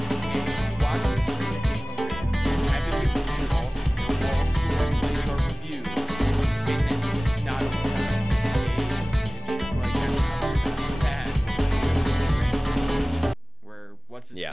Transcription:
Already playing: A1 G3 C4 A4
0.10 snare, closed hi-hat, muted conga
0.24 E4, high conga
0.33 snare, closed hi-hat
0.47 D4, snare, high conga
0.57 A1 A3, closed hi-hat, muted conga
0.70 closed hi-hat
0.80 A3 B4, kick, closed hi-hat
0.93 snare, muted conga
1.04 G3 C4 G4 B4, kick, closed hi-hat, low conga
1.17 E4, kick
1.26 snare, closed hi-hat
1.40 G3, snare, muted conga
1.51 closed hi-hat, high conga
1.64 A3, kick
1.74 closed hi-hat, muted conga
1.98 C4 G4 A4, closed hi-hat
2.11 E4, muted upright bass stroke, high conga
2.22 E1, muted conga
2.34 D4, high conga
2.45 E3 D4 G4, snare, closed hi-hat
2.51 snare, closed hi-hat
2.58 snare, closed hi-hat, muted conga
2.63 snare, closed hi-hat
2.68 E3, kick, closed hi-hat
2.91 D3 D4 E4 G4, closed hi-hat, low conga
3.05 B3, kick, muted conga
3.15 snare, closed hi-hat
3.28 D3, snare
3.38 snare, closed hi-hat, muted conga, high conga
3.51 E3, kick
3.62 closed hi-hat
3.75 snare
3.85 kick, closed hi-hat, muted conga
3.99 B3, high conga
4.09 F#1, snare, closed hi-hat
4.21 A3, snare, muted conga, high conga
4.32 E1 E3, closed hi-hat
4.45 closed hi-hat
4.56 E1 E3, kick, closed hi-hat
4.69 snare, muted conga
4.79 D3 D4 E4 A4, kick, closed hi-hat, low conga
4.92 B3, kick, high conga
5.02 snare, closed hi-hat, muted conga
5.16 D3, snare
5.26 closed hi-hat, high conga
5.38 E3, kick
5.49 closed hi-hat, muted conga
5.72 closed hi-hat
5.86 B3, muted conga, high conga
5.96 snare, closed hi-hat
6.09 A3, snare, high conga
6.19 G1 E3, snare, closed hi-hat
6.26 snare, closed hi-hat
6.32 snare, closed hi-hat, muted conga
6.38 snare, closed hi-hat
6.43 A1 G3 A3 C4 A4, kick, closed hi-hat, muted conga
6.67 G3 C4 G4 A4, closed hi-hat, low conga
6.80 E4, kick, muted conga
6.89 snare, closed hi-hat
7.03 G3, snare
7.13 snare, closed hi-hat, high conga
7.26 A3, kick, muted conga
7.37 closed hi-hat
7.50 snare
7.60 snare, closed hi-hat, muted conga
7.73 E4, high conga
7.84 snare, closed hi-hat
7.97 D4, snare, high conga
8.07 A1 A3, closed hi-hat, muted conga
8.20 closed hi-hat
8.31 A3, kick, closed hi-hat
8.44 snare, muted conga
8.54 G3 C4 G4 B4, kick, closed hi-hat, low conga
8.67 E4, kick
8.78 snare, closed hi-hat
8.91 G3, snare, muted conga
9.01 closed hi-hat, high conga
9.13 A3, kick
9.25 closed hi-hat, muted conga
9.48 C4 G4 A4, closed hi-hat
9.61 E4, muted upright bass stroke, high conga
9.71 E1, muted conga
9.84 D4, high conga
9.95 E3 D4 G4, snare, closed hi-hat
10.01 snare, closed hi-hat
10.08 snare, closed hi-hat, muted conga
10.13 snare, closed hi-hat
10.18 E3, kick, closed hi-hat
10.41 D3 D4 E4 G4, closed hi-hat, low conga
10.55 B3, kick, muted conga
10.65 snare, closed hi-hat
10.78 D3, snare
10.89 snare, closed hi-hat, muted conga, high conga
11.02 E3, kick
11.12 closed hi-hat
11.25 snare
11.35 kick, closed hi-hat, muted conga
11.49 B3, high conga
11.59 F#1, snare, closed hi-hat
11.72 A3, snare, muted conga, high conga
11.82 E1 E3 C#4, snare, closed hi-hat
11.95 snare, closed hi-hat
12.06 E1 E3, snare, closed hi-hat
12.19 snare, muted conga
12.29 D3, kick, closed hi-hat, low conga
12.41 B3, kick, high conga
12.52 snare, closed hi-hat, muted conga
12.66 D3, snare
12.76 snare, closed hi-hat, high conga
12.82 snare, closed hi-hat
12.89 E3, snare, closed hi-hat
12.94 snare, closed hi-hat
12.99 E2, snare, closed hi-hat, muted conga
13.12 snare
13.23 B1 D4 E4 G4, snare, closed hi-hat

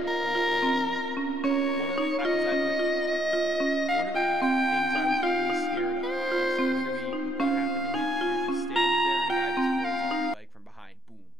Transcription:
Already playing: F4
0.08 A#4
0.35 F4
0.62 C4
1.17 C#4
1.44 C#4 C#5
1.98 D#4
2.18 F5
2.25 F4 D#5
2.52 C#4
2.79 F4
3.07 D#5
3.33 F4
3.60 C#4
3.88 F5
4.15 F4 G5
4.42 C4 G5
4.96 D#4
5.23 F4 F5
5.50 D#4
5.77 F4
6.04 C5
6.31 F4
6.59 C4
7.13 D#4
7.40 C#4 F5
7.94 D#4 G#5
8.21 F4
8.48 C#4
8.76 F4 A#5
9.30 F4 G5
9.57 C4
9.84 F5
10.11 D#4

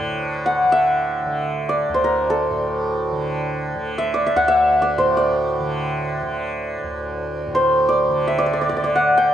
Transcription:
Already playing: D2 D3 D4 C5 D5
0.00 A2
0.46 F#5
0.64 D3
0.72 E5
1.26 D3
1.69 D5
1.89 D2
1.94 C5
2.04 A#4
2.30 A4
2.50 A2
3.12 D3
3.75 D3
3.98 E5
4.14 D5
4.26 E5
4.36 D2 F#5
4.48 E5
4.82 D5
4.98 A2 C5
5.17 D5
5.60 D3
6.22 D3
6.83 D2
7.47 A2
7.55 C5
7.89 D5
8.09 D3
8.27 E5
8.38 D5
8.46 D5
8.53 D5
8.61 D5
8.69 D3 D5
8.77 D5
8.84 D5
8.95 F#5
9.18 G5

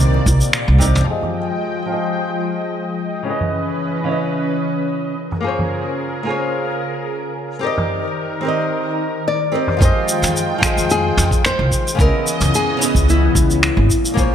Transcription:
Already playing: C2 A#2 C3 D#3 A#3 C4 D#4 A#4 D5
0.00 high conga, shaker
0.14 high bongo
0.26 C2, kick, high bongo, high conga, shaker
0.41 shaker
0.53 finger snap, shaker
0.68 C2
0.79 C3 C4 D#4 A#4 D5, kick, high bongo, high conga, shaker
0.95 mid tom, shaker
1.04 F3 G#3 F4 G4 G5
1.08 F3 G#4 D#5
1.23 mid tom
1.86 F3 F4 G4
1.92 G#4 D#5
3.23 C#3 E3 C#4 E4 B4
3.28 B4 D#5
3.41 mid tom
4.04 C#3 C#4 E4
4.10 B4 D#5
5.17 C#3 G#4 A#4
5.32 mid tom
5.41 A#3 F4 G#4
5.46 C5 C#5
5.59 mid tom
6.23 A#3 F4 G#4
6.29 C5 C#5
7.59 C4 G4 A#4
7.63 D#3 D#4 A#4 D5 D#5
7.78 mid tom
8.41 C4 G4 A#4
8.47 D5 D#5
9.28 D5
9.52 C4 G4 A#4 D5 D#5
9.67 mid tom
9.77 F2 F3 F4 G4 G5, kick
9.81 D#3 G#3 F4 G#4 C5 D#5, shaker
10.08 shaker
10.22 F2, mid tom, shaker
10.36 shaker
10.58 F3 F4 G5, kick
10.63 G#4 D#5, finger snap, shaker
10.77 F2, shaker
10.90 G#4, shaker
11.17 F2, mid tom, shaker
11.31 kick, shaker
11.45 C5, finger snap, shaker
11.59 C2
11.71 kick, shaker
11.88 shaker
11.95 C#2 C#3 B3 C#4 E4, kick
11.99 C#3 E3 B3 A#4 D#5, shaker
12.27 shaker
12.40 C#2, mid tom, shaker
12.54 G#4, shaker
12.77 C#3 C#4 E4
12.82 B4 D#5, shaker
12.95 C#2, kick, shaker
13.09 E4, shaker
13.35 C#2, kick, shaker
13.50 shaker
13.63 finger snap, shaker
13.77 G#1
13.90 A#2 G#3 A#3 C#4, kick, shaker
14.05 shaker
14.14 A#1 A#3 F4 G#4, kick, shaker
14.19 C5 C#5

